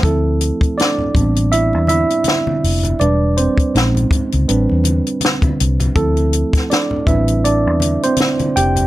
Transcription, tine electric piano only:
0.04 F3 A3 C4 E4 A4
0.78 D4 D5
1.15 G3 B3 C4 D4
1.52 E4 E5
1.88 E4 E5
3.00 G3 D4 B4 D5
3.37 C4 C5
3.74 G#3 C4 C#4 D#4
4.48 G3 C4 D4 B4
5.96 F3 A3 C4 E4 A4
6.70 D4 D5
7.07 G3 C4 D4 E4 B4 E5
7.44 D4 D5
8.04 C4 C5
8.56 G4 G5

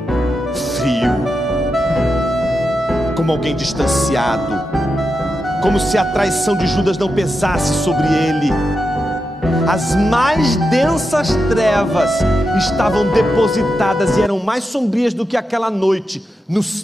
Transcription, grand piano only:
0.08 B1 B2 D3 B3 C#4 F#4
0.55 F#1 F#2 D3 B3 C#4 F#4
1.02 B1 B2 D3 B3 C#4 F#4
1.49 F#1 F#2 D3 B3 C#4 F#4
1.79 G#1
1.84 A1
1.90 A#1
1.95 B1 B2 E3 G#3 B3 G#4
2.42 B1 B2 E3 G#3 B3 G#4
2.88 B1 B2 E3 G#3 B3 G#4
3.34 B1 B2 E3 G#3 B3 G#4
3.64 A#1
3.69 B1
3.75 C2
3.80 C#2 C#3 E3 G3 C#4 G4
4.27 G1 G2 E3 G3 C#4 G4
4.73 C#2 C#3 E3 G3 C#4 G4
5.19 G1 G2 E3 G3 C#4 G4
5.48 D#2
5.54 E2
5.60 F2
5.65 F#2 D3 F#3 B3 F#4
6.12 F#2 D3 F#3 B3 F#4
6.59 F#2 C#3 F#3 A#3 F#4
7.07 C#2 C#3 F#3 A#3 F#4
7.37 E2
7.43 F2
7.49 F#2
7.54 G1 G2 D3 G3 B3 G4
8.02 D2 D3 G3 B3 G4
8.49 G1 G2 D3 G3 B3 G4
8.95 D2 D3 G3 B3 G4
9.42 E2 E3 G3 B3 F#4
9.89 B1 B2 E3 G3 B3 F#4
10.36 E2 E3 G3 B3 F#4
10.82 B1 B2 E3 G3 B3 F#4
11.11 D#2
11.17 E2
11.22 F2
11.28 F#2 E3 F#3 A#3 C#4 F#4
11.75 C#2 C#3 E3 A#3 C#4 F#4
12.20 F#2 E3 F#3 A#3 C#4 F#4
12.66 C#2 C#3 E3 A#3 C#4 F#4
13.12 B1 B2 D3 A3 B3 F#4
13.59 F#1 F#2 D3 A3 B3 F#4
14.07 B1 B2 D3 A3 B3 F#4

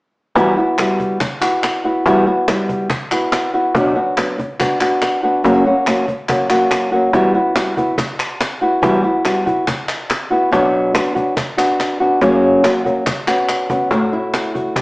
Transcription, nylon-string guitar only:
0.35 E3 G3 B3 E4 F#4
0.57 B3 E4 F#4
0.78 G3 B3 E4 F#4
1.20 muted nylon-string guitar stroke
1.41 B3 E4 F#4
1.84 B3 E4 F#4
2.05 E3 G3 B3 E4 F#4
2.26 B3 E4 F#4
2.48 G3 B3 E4 F#4
2.90 muted nylon-string guitar stroke
3.12 B3 E4 F#4
3.54 B3 E4 F#4
3.75 B2 F#3 B3 D4 F#4
3.95 B3 D4 F#4
4.17 F#3 B3 D4 F#4
4.38 muted nylon-string guitar stroke
4.59 B3 D4 F#4
4.81 B3 D4 F#4
5.23 B3 D4 F#4
5.44 F#2 C#3 F#3 A#3 C#4 F#4
5.66 F#3 A#3 C#4 F#4
5.87 F#3 A#3 C#4 F#4
6.08 muted nylon-string guitar stroke
6.29 F#3 A#3 C#4 F#4
6.50 F#3 A#3 C#4 F#4
6.92 F#3 A#3 C#4 F#4
7.13 E3 G3 B3 E4 F#4
7.34 B3 E4 F#4
7.55 G3 B3 E4 F#4
7.77 B3 E4 F#4
7.98 muted nylon-string guitar stroke
8.61 B3 E4 F#4
8.82 E3 G3 B3 E4 F#4
9.04 B3 E4 F#4
9.24 G3 B3 E4 F#4
9.46 B3 E4 F#4
9.67 muted nylon-string guitar stroke
10.30 B3 E4 F#4
10.51 B2 F#3 B3 D4 F#4
10.94 F#3 B3 D4 F#4
11.15 B3 D4 F#4
11.36 muted nylon-string guitar stroke
11.57 B3 D4 F#4
12.00 B3 D4 F#4
12.21 F#2 C#3 F#3 A#3 C#4 F#4
12.63 F#3 A#3 C#4 F#4
12.84 F#3 A#3 C#4 F#4
13.06 muted nylon-string guitar stroke
13.27 B3 C#4 F#4
13.70 B3 C#4 F#4
13.91 A2 F#4
14.13 E4
14.55 F#4
14.77 G4

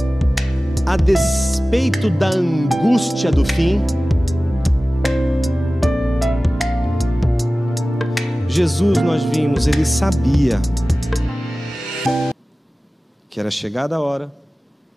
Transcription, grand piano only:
Already playing: D5
1.15 E5
2.71 G5
5.04 C5
5.83 D5
6.21 E5
6.60 F5
12.06 G5

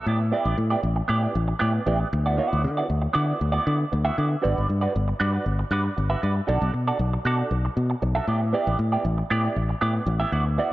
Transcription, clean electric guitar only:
0.07 B3 E4 G4 D5
0.20 muted clean electric guitar stroke
0.32 B3 E4 G4 D5
0.57 muted clean electric guitar stroke
0.70 B3 E4 G4 D5
0.82 muted clean electric guitar stroke
0.96 muted clean electric guitar stroke
1.08 B3 E4 G4 D5
1.23 B3 E4 G4 D5
1.35 muted clean electric guitar stroke
1.48 muted clean electric guitar stroke
1.59 B3 E4 G4 D5
1.74 muted clean electric guitar stroke
1.86 B3 E4 G4 D5
2.00 muted clean electric guitar stroke
2.13 muted clean electric guitar stroke
2.26 B3 E4 F#4 D5
2.37 B3 E4 F#4 D5
2.64 muted clean electric guitar stroke
2.77 B3 E4 F#4 D5
2.88 muted clean electric guitar stroke
3.02 muted clean electric guitar stroke
3.13 B3 E4 F#4 D5
3.26 B3 E4 F#4 D5
3.39 muted clean electric guitar stroke
3.52 B3 E4 F#4 D5
3.65 B3 E4 F#4 D5
3.80 muted clean electric guitar stroke
3.92 muted clean electric guitar stroke
4.05 B3 E4 F#4 E5
4.17 B3 E4 F#4 D5
4.30 muted clean electric guitar stroke
4.42 D4 F#4 B4 D5
4.68 muted clean electric guitar stroke
4.81 D4 F#4 B4 D5
4.94 muted clean electric guitar stroke
5.08 muted clean electric guitar stroke
5.20 D4 F#4 B4 D5
5.33 D4 F#4 B4 D5
5.46 muted clean electric guitar stroke
5.59 muted clean electric guitar stroke
5.71 D4 F#4 B4 D5
5.85 muted clean electric guitar stroke
5.97 muted clean electric guitar stroke
6.10 D4 F#4 B4 E5
6.22 D4 F#4 B4 D5
6.36 muted clean electric guitar stroke
6.47 D4 F#4 A4 D5
6.73 muted clean electric guitar stroke
6.88 D4 F#4 A4 D5
6.99 muted clean electric guitar stroke
7.13 muted clean electric guitar stroke
7.25 D4 F#4 A4 D5
7.39 D4 F#4 A4 D5
7.51 muted clean electric guitar stroke
7.65 muted clean electric guitar stroke
7.90 muted clean electric guitar stroke
8.02 muted clean electric guitar stroke
8.15 D4 F#4 A4 E5
8.27 B3 E4 G4 D5
8.42 muted clean electric guitar stroke
8.53 B3 E4 G4 D5
8.92 B3 E4 G4 D5
9.05 muted clean electric guitar stroke
9.18 muted clean electric guitar stroke
9.30 B3 E4 G4 D5
9.44 B3 E4 G4 D5
9.57 muted clean electric guitar stroke
9.69 muted clean electric guitar stroke
9.81 B3 E4 G4 D5
9.95 muted clean electric guitar stroke
10.07 muted clean electric guitar stroke
10.20 B3 E4 G4 E5
10.32 B3 E4 F#4 D5
10.46 muted clean electric guitar stroke
10.58 B3 E4 F#4 D5

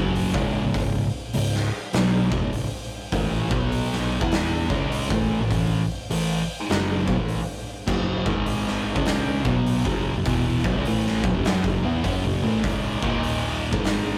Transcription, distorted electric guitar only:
Already playing: F#2 C#3 F#3
0.34 C#2 G#2 C#3
0.64 C#2 G#2
0.74 C#2 G#2
1.34 C#2 G#2
1.93 B2 F#3 B3
2.32 E2 B2
2.42 C#2 G#2
3.12 A2 E3 A3
3.50 B2 F#3 B3
4.21 E3 B3 E4
4.70 C#3 G#3 C#4
5.10 A2 E3 A3
5.40 A2 E3
5.51 A2 E3
6.10 A2 E3
6.69 F#2 C#3 F#3
7.06 B2 F#3
7.17 A2 E3
7.87 F#2 C#3 F#3
8.26 G#2 D#3 G#3
8.96 C#3 G#3 C#4
9.45 B2 F#3 B3
9.86 F#2 C#3 F#3
10.16 F#2 C#3
10.26 E2 B2 E3
10.65 B2 F#3
10.75 C#3 G#3
10.87 A2 E3 A3
11.24 B2 F#3
11.34 F#2 C#3
11.45 F#3 C#4
11.65 F#2 C#3
11.84 E3 B3 E4
12.04 F#3 C#4
12.24 F#2 C#3
12.43 A2 E3 A3
12.64 C#2 G#2 C#3
13.03 D#2 A#2 D#3
13.72 G#2 D#3 G#3

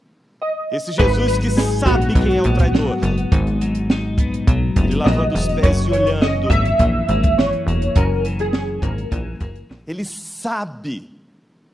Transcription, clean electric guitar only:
0.99 G#2 D#4
1.28 F#3
1.58 D#4
1.87 B3
2.16 F#3
2.46 B3
2.74 F#3
3.04 B3
3.32 G#2 D#4
3.62 F#3
3.92 D#4
4.20 B3
4.49 F#3
4.78 B3
5.06 F#3
5.35 B3
5.65 F#2 C#4
5.93 E3
6.23 C#4
6.51 A#3
6.81 E3
7.10 A#3
7.39 E3
7.68 A#3
7.97 F#2 C#4
8.26 E3
8.54 C#4
8.83 A#3
9.12 E3
9.42 A#3
9.69 E3
10.00 A#3

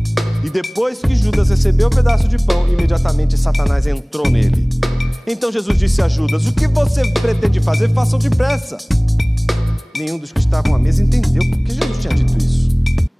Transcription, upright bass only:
Already playing: A1
1.04 A1
1.33 E1
1.92 E1
2.79 E1
4.24 E1
5.70 E1
5.99 A1
6.57 A1
7.45 A1
8.90 A1
10.36 A1
10.65 E1
11.23 E1
12.11 E1

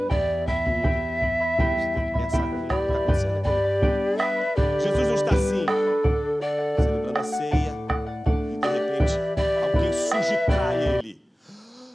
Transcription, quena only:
2.71 G4
3.46 A4
3.50 G4
4.20 B4
4.56 G4
5.30 G4
5.68 D4
6.42 A4
8.64 F#4
8.75 G4
9.37 G4
10.12 B4
10.50 G4

